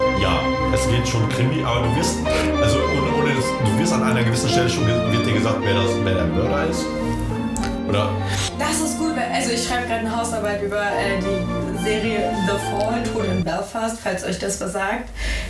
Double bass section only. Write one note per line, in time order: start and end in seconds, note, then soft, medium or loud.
0.01 0.50 C2 loud
0.56 1.06 C2 medium
1.13 1.63 C2 loud
1.69 3.88 D#2 medium
3.92 5.03 F2 medium
5.06 6.17 G2 medium
6.17 7.26 D#2 medium
7.30 7.88 E2 medium
7.89 8.49 G2 medium
8.49 9.68 F2 medium
9.71 10.68 F2 medium
10.91 12.01 A#1 medium
12.04 13.18 A1 medium
13.19 13.43 G1 medium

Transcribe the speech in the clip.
Ja, es geht schon Krimi, aber du wirst, also ohne, ohne das, du wirst an einer gewissen Stelle schon, wird dir gesagt, wer, das, wer der Mörder ist. Oder, Das ist gut, weil also ich schreibe gerade eine Hausarbeit über äh, die Serie The Fall, Tod in Belfast, falls euch das was sagt.